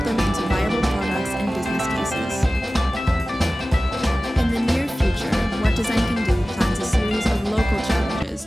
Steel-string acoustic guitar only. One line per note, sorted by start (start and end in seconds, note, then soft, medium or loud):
0.05 0.18 F3 soft
0.05 0.19 B3 soft
0.05 0.19 F4 soft
0.05 0.18 G4 medium
0.19 0.38 F3 medium
0.19 0.38 B3 medium
0.19 0.37 F4 medium
0.19 0.36 G4 medium
0.37 0.51 F3 soft
0.37 0.51 B3 medium
0.37 0.51 F4 medium
0.37 0.50 G4 medium
0.52 0.70 G2 medium
0.52 0.70 D3 medium
0.52 0.70 F3 medium
0.52 0.71 B3 medium
0.52 0.70 F4 medium
0.52 0.69 G4 medium
0.70 0.81 F3 soft
0.70 0.82 B3 soft
0.70 0.83 F4 medium
0.70 0.83 G4 medium
0.82 1.01 F3 medium
0.82 1.02 F4 medium
0.82 1.00 G4 medium
1.01 1.15 F3 soft
1.01 1.15 B3 soft
1.01 1.15 F4 soft
1.01 1.14 G4 soft
1.15 1.34 C3 medium
1.15 1.34 G3 medium
1.15 1.34 C4 medium
1.15 1.34 E4 medium
1.15 1.34 G4 medium
1.35 1.48 C4 soft
1.35 1.48 E4 soft
1.35 1.47 G4 soft
1.48 1.66 G3 medium
1.48 1.67 C4 medium
1.48 1.67 E4 medium
1.48 1.65 G4 medium
1.66 1.80 C4 soft
1.66 1.80 E4 soft
1.66 1.79 G4 medium
1.80 1.98 C3 medium
1.80 1.99 G3 medium
1.80 1.99 C4 medium
1.80 1.99 E4 medium
1.80 1.97 G4 medium
1.98 2.10 C4 soft
1.98 2.12 E4 medium
1.98 2.11 G4 medium
2.11 2.30 G3 medium
2.11 2.30 C4 medium
2.11 2.30 E4 medium
2.11 2.28 G4 medium
2.29 2.42 C4 soft
2.29 2.43 E4 soft
2.29 2.43 G4 medium
2.42 2.62 C3 medium
2.42 2.62 G3 medium
2.42 2.62 C4 medium
2.42 2.63 E4 medium
2.42 2.61 G4 medium
2.62 2.75 C4 soft
2.62 2.76 E4 medium
2.62 2.75 G4 medium
2.74 2.94 G3 medium
2.74 2.95 C4 medium
2.74 2.94 E4 medium
2.78 2.92 G4 medium
2.94 3.06 C4 soft
2.94 3.06 E4 medium
2.94 3.07 G4 medium
3.06 3.26 C3 medium
3.06 3.26 G3 medium
3.06 3.26 C4 medium
3.06 3.27 E4 medium
3.06 3.25 G4 medium
3.26 3.38 C4 soft
3.26 3.40 E4 soft
3.26 3.39 G4 medium
3.38 3.58 G3 medium
3.38 3.59 C4 medium
3.38 3.58 E4 medium
3.57 3.72 C4 soft
3.57 3.72 E4 soft
3.57 3.71 G4 medium
3.71 3.91 C3 medium
3.71 3.90 G3 medium
3.71 3.91 C4 medium
3.71 3.91 E4 medium
3.71 3.90 G4 medium
3.91 4.04 C4 soft
3.91 4.05 E4 medium
3.91 4.04 G4 soft
4.04 4.23 G3 medium
4.04 4.24 C4 medium
4.04 4.21 G4 medium
4.22 4.36 C4 soft
4.22 4.36 E4 medium
4.22 4.35 G4 medium
4.35 4.55 C3 medium
4.35 4.55 G3 medium
4.35 4.55 C4 medium
4.35 4.55 E4 medium
4.35 4.53 G4 medium
4.55 4.67 C4 soft
4.55 4.68 E4 soft
4.55 4.68 G4 medium
4.67 4.86 G3 medium
4.67 4.87 C4 medium
4.67 4.87 E4 medium
4.67 4.85 G4 medium
4.86 4.99 C4 soft
4.86 5.01 E4 soft
4.86 5.00 G4 medium
4.99 5.19 F3 medium
4.99 5.19 C4 medium
4.99 5.18 F4 medium
4.99 5.16 A4 medium
5.18 5.31 C4 soft
5.18 5.32 F4 soft
5.18 5.32 A4 medium
5.30 5.50 F3 medium
5.30 5.51 C4 medium
5.30 5.50 F4 medium
5.30 5.49 A4 medium
5.50 5.63 C4 soft
5.50 5.64 F4 medium
5.50 5.64 A4 medium
5.63 5.83 F3 medium
5.63 5.84 C4 medium
5.63 5.83 F4 medium
5.63 5.81 A4 medium
5.82 5.96 C4 soft
5.82 5.97 F4 medium
5.82 5.96 A4 medium
5.96 6.15 F3 medium
5.96 6.16 C4 medium
5.96 6.15 F4 medium
5.96 6.13 A4 medium
6.15 6.28 C4 soft
6.15 6.28 F4 soft
6.15 6.28 A4 soft
6.27 6.47 G2 medium
6.27 6.47 D3 medium
6.27 6.48 F3 medium
6.27 6.48 B3 medium
6.27 6.46 F4 medium
6.27 6.45 G4 medium
6.46 6.59 F3 soft
6.46 6.60 B3 soft
6.46 6.61 F4 medium
6.46 6.60 G4 medium
6.60 6.80 F3 medium
6.60 6.80 B3 medium
6.60 6.78 F4 medium
6.60 6.77 G4 medium
6.79 6.92 F3 soft
6.79 6.93 B3 medium
6.79 6.93 F4 medium
6.79 6.92 G4 medium
6.92 7.12 G2 medium
6.92 7.12 D3 medium
6.92 7.12 F3 medium
6.92 7.13 B3 medium
6.92 7.11 F4 medium
6.92 7.10 G4 medium
7.12 7.22 F3 soft
7.12 7.24 B3 soft
7.12 7.25 F4 medium
7.12 7.25 G4 medium
7.24 7.44 F3 medium
7.24 7.44 B3 medium
7.24 7.43 F4 medium
7.24 7.41 G4 medium
7.43 7.56 F3 soft
7.43 7.57 B3 soft
7.43 7.57 F4 soft
7.43 7.57 G4 soft
7.57 7.76 C3 medium
7.57 7.76 G3 medium
7.57 7.77 C4 medium
7.57 7.77 E4 medium
7.57 7.75 G4 medium
7.76 7.89 C4 soft
7.76 7.90 E4 medium
7.76 7.89 G4 medium
7.89 8.09 G3 medium
7.89 8.09 C4 medium
7.89 8.09 E4 medium
7.89 8.07 G4 medium
8.08 8.22 C4 soft
8.08 8.22 E4 medium
8.08 8.22 G4 medium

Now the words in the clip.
them into viable products and business cases. In the near future, What Design Can Do plans a series of local challenges